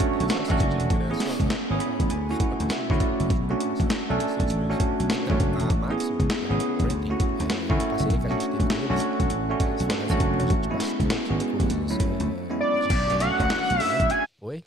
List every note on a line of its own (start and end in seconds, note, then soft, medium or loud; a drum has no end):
0.00 0.50 A3 loud
0.00 0.50 C#4 medium
0.00 0.51 D4 medium
0.00 0.51 F#4 loud
0.00 kick medium
0.00 closed hi-hat medium
0.20 0.28 B1 medium
0.20 closed hi-hat medium
0.30 snare loud
0.30 closed hi-hat medium
0.50 0.58 A1 medium
0.50 0.88 A3 medium
0.50 0.88 C#4 medium
0.50 0.88 D4 medium
0.50 0.88 F#4 medium
0.50 kick loud
0.60 0.75 F#1 loud
0.60 kick medium
0.60 closed hi-hat medium
0.80 0.88 E1 medium
0.80 closed hi-hat medium
0.90 1.13 A1 loud
0.90 kick loud
0.90 closed hi-hat medium
1.10 1.48 B3 medium
1.10 1.48 C#4 medium
1.10 1.48 E4 medium
1.10 1.48 G#4 medium
1.20 snare medium
1.20 closed hi-hat medium
1.40 1.48 C#2 medium
1.40 kick medium
1.40 closed hi-hat soft
1.50 muted slap bass stroke soft
1.50 snare loud
1.50 closed hi-hat medium
1.70 1.78 G#1 medium
1.70 2.08 B3 medium
1.70 2.08 C#4 medium
1.70 2.08 E4 medium
1.70 2.08 G#4 medium
1.80 2.08 B5 medium
1.80 closed hi-hat medium
2.00 2.08 A1 medium
2.00 kick medium
2.00 closed hi-hat medium
2.10 2.33 D2 loud
2.10 2.38 G#5 medium
2.10 closed hi-hat medium
2.30 2.68 A3 medium
2.30 2.68 C#4 medium
2.30 2.68 E4 medium
2.30 2.68 F#4 medium
2.40 2.68 F#5 medium
2.40 kick medium
2.40 closed hi-hat medium
2.60 2.68 D2 medium
2.60 closed hi-hat medium
2.70 2.98 E5 medium
2.70 snare medium
2.70 closed hi-hat medium
2.90 2.98 D3 medium
2.90 3.28 A3 medium
2.90 3.28 C#4 medium
2.90 3.28 E4 medium
2.90 3.28 F#4 medium
2.90 kick loud
3.00 3.28 D5 medium
3.00 kick medium
3.00 closed hi-hat medium
3.20 3.28 F#1 medium
3.20 closed hi-hat soft
3.30 3.53 B1 loud
3.30 kick loud
3.30 closed hi-hat medium
3.50 3.88 A3 loud
3.50 3.88 C#4 medium
3.50 3.88 D4 medium
3.50 3.88 F#4 loud
3.60 closed hi-hat medium
3.80 3.88 A1 medium
3.80 kick medium
3.80 closed hi-hat soft
3.90 muted slap bass stroke soft
3.90 snare loud
3.90 closed hi-hat medium
4.09 4.18 B1 medium
4.09 4.47 A3 medium
4.09 4.48 C#4 medium
4.09 4.48 D4 medium
4.09 4.48 A4 loud
4.20 closed hi-hat medium
4.40 4.48 B1 medium
4.40 kick medium
4.40 closed hi-hat medium
4.50 4.73 A1 medium
4.50 closed hi-hat medium
4.69 5.07 A3 medium
4.69 5.08 C#4 medium
4.69 5.08 D4 medium
4.69 5.08 F#4 medium
4.80 kick medium
4.80 closed hi-hat medium
5.00 5.08 B1 medium
5.00 closed hi-hat medium
5.10 snare loud
5.10 closed hi-hat medium
5.30 5.38 A1 medium
5.30 5.67 A3 medium
5.30 5.68 C#4 medium
5.30 5.68 D4 medium
5.30 5.68 F#4 medium
5.30 kick loud
5.40 5.55 F#1 medium
5.40 kick medium
5.40 closed hi-hat medium
5.60 5.68 E1 medium
5.60 closed hi-hat medium
5.70 5.93 A1 loud
5.70 kick loud
5.70 closed hi-hat medium
5.89 6.27 B3 medium
5.89 6.28 C#4 medium
5.89 6.28 E4 medium
5.89 6.28 G#4 medium
6.00 closed hi-hat medium
6.20 6.28 C#2 medium
6.20 kick medium
6.20 closed hi-hat soft
6.30 muted slap bass stroke medium
6.30 snare loud
6.30 closed hi-hat medium
6.50 6.58 G#1 medium
6.50 6.88 B3 medium
6.50 6.88 C#4 medium
6.50 6.88 E4 medium
6.50 6.88 G#4 medium
6.60 closed hi-hat medium
6.80 6.88 A1 medium
6.80 kick medium
6.80 closed hi-hat medium
6.90 7.13 D2 loud
6.90 closed hi-hat medium
7.10 7.48 A3 medium
7.10 7.48 C#4 medium
7.10 7.48 E4 medium
7.10 7.48 F#4 loud
7.20 kick medium
7.20 closed hi-hat medium
7.40 7.48 D2 medium
7.40 closed hi-hat medium
7.50 snare loud
7.50 closed hi-hat medium
7.70 7.78 D3 medium
7.70 8.08 A3 medium
7.70 8.08 C#4 medium
7.70 8.08 E4 medium
7.70 8.08 F#4 medium
7.70 kick loud
7.80 closed hi-hat medium
8.00 8.08 F#1 medium
8.00 closed hi-hat medium
8.10 8.33 B1 medium
8.10 kick loud
8.10 closed hi-hat medium
8.30 8.68 A3 loud
8.30 8.68 C#4 medium
8.30 8.68 D4 medium
8.30 8.68 F#4 loud
8.40 closed hi-hat medium
8.60 8.68 A1 medium
8.60 kick medium
8.60 closed hi-hat soft
8.70 snare loud
8.70 closed hi-hat medium
8.89 8.98 B1 medium
8.89 9.27 A3 medium
8.89 9.28 C#4 medium
8.89 9.28 D4 medium
8.89 9.28 F#4 loud
9.00 closed hi-hat medium
9.20 9.28 B1 medium
9.20 kick medium
9.20 closed hi-hat medium
9.30 9.53 A1 medium
9.30 closed hi-hat medium
9.50 9.88 A3 medium
9.50 9.88 C#4 medium
9.50 9.88 D4 medium
9.50 9.88 F#4 medium
9.60 kick medium
9.60 closed hi-hat medium
9.80 9.88 B1 medium
9.80 closed hi-hat medium
9.90 snare loud
9.90 closed hi-hat medium
10.10 10.18 A1 loud
10.10 10.48 A3 medium
10.10 10.48 C#4 medium
10.10 10.48 D4 medium
10.10 10.48 F#4 loud
10.10 kick medium
10.20 10.35 F#1 medium
10.20 kick medium
10.20 closed hi-hat medium
10.40 10.48 E1 medium
10.40 closed hi-hat medium
10.50 10.73 A1 medium
10.50 kick loud
10.50 closed hi-hat medium
10.70 11.08 G#3 medium
10.70 11.08 B3 medium
10.70 11.08 C#4 medium
10.70 11.08 E4 medium
10.80 snare medium
10.80 closed hi-hat medium
11.00 11.08 C#2 medium
11.00 kick medium
11.00 closed hi-hat soft
11.10 muted slap bass stroke soft
11.10 snare loud
11.10 closed hi-hat medium
11.30 11.38 G#1 medium
11.30 11.68 G#3 medium
11.30 11.68 B3 medium
11.30 11.68 C#4 medium
11.30 11.68 F#4 medium
11.40 closed hi-hat medium
11.60 11.68 A1 medium
11.60 kick medium
11.60 closed hi-hat medium
11.70 11.93 D2 medium
11.70 closed hi-hat medium
11.90 12.27 F#3 medium
11.90 12.28 A3 medium
11.90 12.28 C#4 medium
11.90 12.28 E4 medium
12.00 kick medium
12.00 closed hi-hat medium
12.20 12.28 D2 loud
12.20 closed hi-hat medium
12.50 12.88 G#3 medium
12.50 12.88 B3 medium
12.50 12.88 C#4 medium
12.50 12.88 E4 medium
12.60 13.16 D5 loud
12.90 13.28 B1 medium
12.90 kick loud
12.90 closed hi-hat medium
12.90 crash medium
13.10 13.17 A3 medium
13.10 13.17 C#4 medium
13.10 13.17 D4 medium
13.10 13.17 F#4 medium
13.10 closed hi-hat soft
13.20 14.05 A3 medium
13.20 14.05 C#4 medium
13.20 14.06 D4 medium
13.20 14.06 F#4 medium
13.20 13.81 F#5 loud
13.20 closed hi-hat medium
13.40 13.48 D2 medium
13.40 kick medium
13.40 closed hi-hat soft
13.50 snare loud
13.50 closed hi-hat medium
13.70 13.78 B1 medium
13.70 closed hi-hat medium
13.80 14.12 E5 loud
13.80 open hi-hat medium
14.00 14.08 B1 medium
14.00 kick medium
14.00 closed hi-hat medium
14.10 14.27 G#5 loud
14.10 closed hi-hat medium